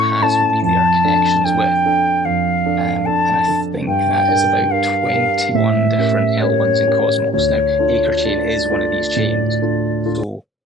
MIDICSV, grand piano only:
0, 0, Header, 1, 2, 480
1, 0, Start_track
1, 0, Key_signature, -1, "minor"
1, 0, Tempo, 814111
1, 370, Time_signature, 4, 2, 24, 8
1, 2288, Tempo, 834492
1, 3248, Tempo, 859599
1, 3728, Tempo, 909091
1, 5749, End_track
2, 0, Start_track
2, 0, Title_t, "Grand piano"
2, 0, Program_c, 0, 0
2, 0, Control_c, 0, 64, 127
2, 0, Note_on_c, 0, 45, 35
2, 0, Note_on_c, 0, 61, 29
2, 0, Note_on_c, 0, 64, 32
2, 0, Note_on_c, 0, 69, 32
2, 103, Note_off_c, 0, 61, 0
2, 105, Note_off_c, 0, 64, 0
2, 105, Note_off_c, 0, 69, 0
2, 130, Note_on_c, 0, 61, 30
2, 130, Note_on_c, 0, 64, 27
2, 133, Note_on_c, 0, 69, 33
2, 347, Note_off_c, 0, 61, 0
2, 348, Note_off_c, 0, 64, 0
2, 349, Note_off_c, 0, 69, 0
2, 367, Note_on_c, 0, 41, 35
2, 381, Control_c, 0, 64, 0
2, 386, Note_off_c, 0, 45, 0
2, 494, Control_c, 0, 64, 127
2, 604, Note_off_c, 0, 41, 0
2, 616, Note_on_c, 0, 62, 32
2, 618, Note_on_c, 0, 69, 33
2, 833, Note_off_c, 0, 62, 0
2, 834, Note_off_c, 0, 69, 0
2, 855, Note_on_c, 0, 62, 28
2, 859, Note_on_c, 0, 69, 30
2, 1069, Note_off_c, 0, 62, 0
2, 1071, Note_off_c, 0, 69, 0
2, 1091, Note_on_c, 0, 62, 31
2, 1096, Note_on_c, 0, 69, 33
2, 1303, Note_off_c, 0, 62, 0
2, 1305, Note_off_c, 0, 69, 0
2, 1329, Note_on_c, 0, 41, 33
2, 1557, Note_off_c, 0, 41, 0
2, 1566, Note_on_c, 0, 62, 30
2, 1569, Note_on_c, 0, 69, 34
2, 1781, Note_off_c, 0, 62, 0
2, 1783, Note_off_c, 0, 69, 0
2, 1809, Note_on_c, 0, 62, 30
2, 1809, Note_on_c, 0, 69, 30
2, 2024, Note_off_c, 0, 62, 0
2, 2025, Note_off_c, 0, 69, 0
2, 2049, Note_on_c, 0, 62, 26
2, 2050, Note_on_c, 0, 69, 28
2, 2265, Note_off_c, 0, 62, 0
2, 2265, Note_off_c, 0, 69, 0
2, 2283, Note_on_c, 0, 43, 35
2, 2295, Control_c, 0, 64, 0
2, 2382, Control_c, 0, 64, 127
2, 2513, Note_off_c, 0, 43, 0
2, 2518, Note_on_c, 0, 62, 27
2, 2521, Note_on_c, 0, 67, 28
2, 2524, Note_on_c, 0, 70, 32
2, 2736, Note_off_c, 0, 62, 0
2, 2738, Note_off_c, 0, 67, 0
2, 2739, Note_off_c, 0, 70, 0
2, 2763, Note_on_c, 0, 62, 26
2, 2765, Note_on_c, 0, 67, 27
2, 2769, Note_on_c, 0, 70, 31
2, 2982, Note_off_c, 0, 62, 0
2, 2983, Note_off_c, 0, 67, 0
2, 2985, Note_off_c, 0, 70, 0
2, 3008, Note_on_c, 0, 62, 25
2, 3008, Note_on_c, 0, 67, 30
2, 3010, Note_on_c, 0, 70, 31
2, 3226, Note_off_c, 0, 62, 0
2, 3226, Note_off_c, 0, 67, 0
2, 3227, Note_off_c, 0, 70, 0
2, 3245, Note_on_c, 0, 45, 35
2, 3258, Control_c, 0, 64, 0
2, 3341, Control_c, 0, 64, 127
2, 3476, Note_off_c, 0, 45, 0
2, 3487, Note_on_c, 0, 61, 23
2, 3491, Note_on_c, 0, 67, 25
2, 3493, Note_on_c, 0, 70, 27
2, 3707, Note_off_c, 0, 61, 0
2, 3708, Note_off_c, 0, 67, 0
2, 3710, Note_off_c, 0, 70, 0
2, 3731, Note_on_c, 0, 61, 24
2, 3732, Note_on_c, 0, 67, 25
2, 3733, Note_on_c, 0, 70, 29
2, 3946, Note_off_c, 0, 61, 0
2, 3947, Note_off_c, 0, 67, 0
2, 3947, Note_off_c, 0, 70, 0
2, 3971, Note_on_c, 0, 61, 25
2, 3974, Note_on_c, 0, 67, 23
2, 3976, Note_on_c, 0, 70, 23
2, 4190, Note_off_c, 0, 61, 0
2, 4191, Note_off_c, 0, 67, 0
2, 4192, Note_off_c, 0, 70, 0
2, 4217, Note_on_c, 0, 38, 33
2, 4219, Control_c, 0, 64, 0
2, 4311, Control_c, 0, 64, 127
2, 4447, Note_off_c, 0, 38, 0
2, 4456, Note_on_c, 0, 62, 25
2, 4460, Note_on_c, 0, 65, 25
2, 4461, Note_on_c, 0, 69, 25
2, 4675, Note_off_c, 0, 62, 0
2, 4676, Note_off_c, 0, 65, 0
2, 4677, Note_off_c, 0, 69, 0
2, 4698, Note_on_c, 0, 62, 23
2, 4701, Note_on_c, 0, 65, 23
2, 4704, Note_on_c, 0, 69, 23
2, 4917, Note_off_c, 0, 62, 0
2, 4919, Note_off_c, 0, 65, 0
2, 4920, Note_off_c, 0, 69, 0
2, 4938, Note_on_c, 0, 62, 23
2, 4941, Note_on_c, 0, 65, 26
2, 4944, Note_on_c, 0, 69, 29
2, 5156, Note_off_c, 0, 62, 0
2, 5157, Note_off_c, 0, 65, 0
2, 5159, Note_off_c, 0, 69, 0
2, 5182, Note_on_c, 0, 45, 28
2, 5409, Note_off_c, 0, 45, 0
2, 5422, Note_on_c, 0, 62, 20
2, 5424, Note_on_c, 0, 65, 23
2, 5424, Note_on_c, 0, 69, 24
2, 5633, Note_off_c, 0, 62, 0
2, 5634, Note_off_c, 0, 65, 0
2, 5634, Note_off_c, 0, 69, 0
2, 5652, Note_on_c, 0, 62, 25
2, 5653, Note_on_c, 0, 65, 27
2, 5655, Note_on_c, 0, 69, 26
2, 5749, Note_off_c, 0, 62, 0
2, 5749, Note_off_c, 0, 65, 0
2, 5749, Note_off_c, 0, 69, 0
2, 5749, End_track
0, 0, End_of_file